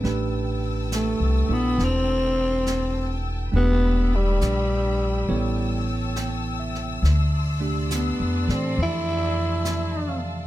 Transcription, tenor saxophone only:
X:1
M:4/4
L:1/8
Q:"Swing" 1/4=69
K:Am
V:1 name="Tenor saxophone"
z2 A, B, C3 z | B, G,4 z3 | z2 B, C E3 z |]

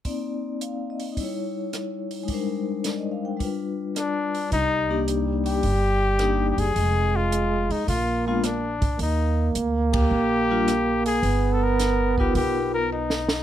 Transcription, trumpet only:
X:1
M:4/4
L:1/16
Q:"Swing" 1/4=107
K:Cm
V:1 name="Trumpet"
z16 | z12 D4 | E4 z2 G6- G3/2 G/2 A2- | A2 F4 E2 F2 F2 D4 |
E4 z2 G8 A2- | A3/2 =A/2 ^A4 G2 G2 A2 ^D4 |]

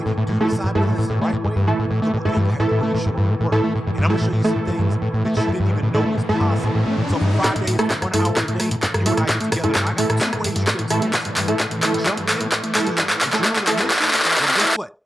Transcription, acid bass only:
X:1
M:4/4
L:1/16
Q:1/4=130
K:C
V:1 name="Acid bass" clef=bass
A,, A,, A,, A, A,, G,, G,, A,, A,, A,, A, A,, G,, G,, A,, A,, | A,, A, A,, G,, G,, A,, A,, A,, A, A,, G,, G,, A,, A,, A,, A, | A,, G,, G,, A,, A,, A,, A, A,, G,, G,, A,, A,, A,, A, A,, G,, | G,, A,, A,, A,, A, A,, G,, G,, A,, A,, A,, A, A,, G,, G,, A,, |
A,, A,, A,, A, A,, G,, G,, A,, A,, A,, A, A,, G,, G,, A,, A,, | A,, A, A,, G,, G,, A,, A,, A,, A, A,, G,, G,, A,, A,, A,, A, | A,, G,, G,, A,, A,, A,, A, A,, G,, G,, A,, A,, A,, A, A,, G,, | G,, A,, A,, A,, A, A,, G,, G,, A,, A,, A,, E, A,, C A,, z |]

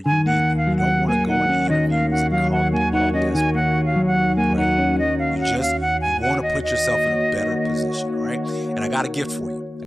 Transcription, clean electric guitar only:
X:1
M:4/4
L:1/8
Q:1/4=146
K:Ebm
V:1 name="Clean electric guitar"
E, B,2 G,2 B, E D | E, B,2 G,2 B, E D | E, B,2 G,2 B, E D- | D4 z4 |
z8 | z8 |]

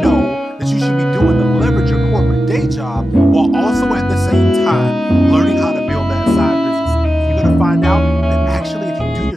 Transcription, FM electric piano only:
X:1
M:4/4
L:1/8
Q:1/4=77
K:C#dor
V:1 name="FM electric piano"
[G,B,DE] z2 [B,,G,DE]4- [B,,G,DE] | [G,B,CE]3 [G,B,CF]2 [G,B,CE] z2 | [=G,A,CE] z2 [E,A,Ce]4- [E,A,Ce] |]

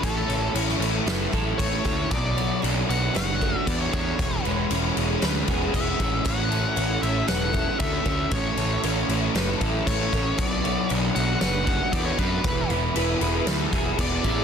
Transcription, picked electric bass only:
X:1
M:4/4
L:1/8
Q:1/4=116
K:A
V:1 name="Picked electric bass" clef=bass
A,,, A,,, A,,, A,,, F,,, A,,, A,,, D,, | B,,,2 B,,, B,,, F,,,2 E,, E,, | E,,, E,,, E,,, E,,, D,, E,,, E,,, A,,, | A,,,2 A,,, A,,, E,,,2 D,, D,, |
A,,, A,,, A,,, A,,, F,,, A,,, A,,, A,,, | B,,,2 B,,, B,,, F,,,2 E,, F,, | E,,, E,,, E,,, E,,, D,, E,,, E,,, A,,, |]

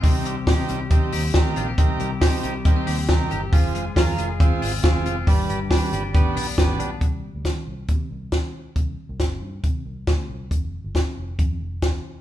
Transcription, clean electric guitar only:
X:1
M:4/4
L:1/16
Q:1/4=138
K:Cm
V:1 name="Clean electric guitar"
C,2 G,2 G2 G,2 C2 G2 C2 F G | C,2 G,2 G2 G,2 B, C G2 C2 G2 | F,2 A,2 F2 A,2 C2 F2 C2 F2 | G,,2 G,2 D2 G,2 =B,2 D2 B,2 D2 |
[K:Fmix] z16 | z16 | z16 |]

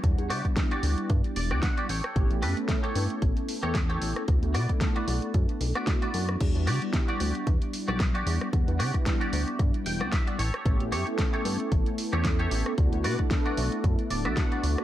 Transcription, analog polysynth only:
X:1
M:4/4
L:1/16
Q:"Swing 16ths" 1/4=113
K:Edor
V:1 name="Analog polysynth"
[G,B,DEf]3 [G,B,DE]8- [G,B,DE]3 z2 | [A,B,CEG]3 [A,B,CEA]12- [A,B,CEA] | [A,B,DEF]3 [A,B,DEA]8 [A,B,DEF]4- [A,B,DEF] | [G,B,DEF]3 [G,B,DE]12- [G,B,DE] |
[G,B,DEf]3 [G,B,DE]8- [G,B,DE]3 z2 | [A,B,CEG]3 [A,B,CEA]12- [A,B,CEA] | [A,B,DEF]3 [A,B,DEA]8 [A,B,DEF]4- [A,B,DEF] |]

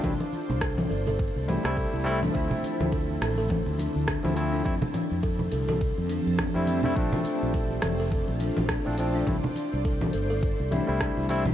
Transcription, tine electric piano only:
X:1
M:4/4
L:1/16
Q:"Swing 16ths" 1/4=104
K:Dm
V:1 name="Tine electric piano"
[G,A,CE] z8 z [G,A,CE] [G,A,CE]3 [G,A,CE] z | [F,A,CE]12- [F,A,CE] [F,A,CE] [F,A,CE]2 | [G,A,CE] z12 [G,A,CE]2 [G,A,CE] | [F,A,CD]12- [F,A,CD] [F,A,CD] [F,A,CD]2 |
[G,A,CE] z8 z [G,A,CE] [G,A,CE]3 [G,A,CE] z |]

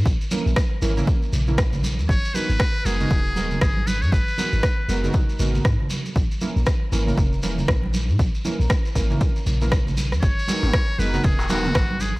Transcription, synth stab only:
X:1
M:4/4
L:1/16
Q:"Swing 16ths" 1/4=118
K:G#m
V:1 name="Synth stab"
z2 [E,A,CEA]2 z2 [E,A,CEA] [E,A,CEA]3 z [E,A,CEA] z4 | z2 [G,B,DFA]2 z2 [G,B,DFA] [G,B,DFA]3 [G,B,DFA]2 z4 | z2 [G,B,DFA]2 z2 [G,B,DFA] [G,B,DFA]3 [G,B,DFA]2 z4 | z2 [E,A,CEA]2 z2 [E,A,CEA] [E,A,CEA]3 [E,A,CEA]2 z4 |
z2 [E,A,CEA]2 z2 [E,A,CEA] [E,A,CEA]3 z [E,A,CEA] z4 | z2 [G,B,DFA]2 z2 [G,B,DFA] [G,B,DFA]3 [G,B,DFA]2 z4 |]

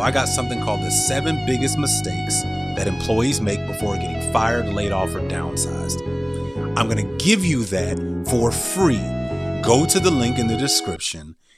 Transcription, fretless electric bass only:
X:1
M:4/4
L:1/16
Q:"Swing 16ths" 1/4=87
K:Elyd
V:1 name="Fretless electric bass" clef=bass
F,,,3 G,,,3 G,,,8 F,,,2 | E,,,3 F,,,3 E,,,8 ^E,,,2 | ^E,,,3 E,,,3 G,,,2 G,,, E,,, z F,,, z E,,, ^E,,2 | E,,,2 z E,,, B,,,2 F,,,4 F,,,4 z2 |]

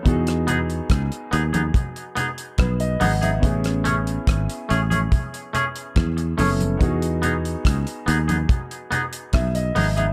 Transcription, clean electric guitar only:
X:1
M:4/4
L:1/16
Q:1/4=71
K:E
V:1 name="Clean electric guitar"
z2 [B,DG] z3 [B,DG] [B,DG] z2 [B,DG] z3 [B,DG] [B,DG] | z2 [A,CG] z3 [A,CG] [A,CG] z2 [A,CG] z3 [A,CG] z | z2 [B,DG] z3 [B,DG] [B,DG] z2 [B,DG] z3 [B,DG] [B,DG] |]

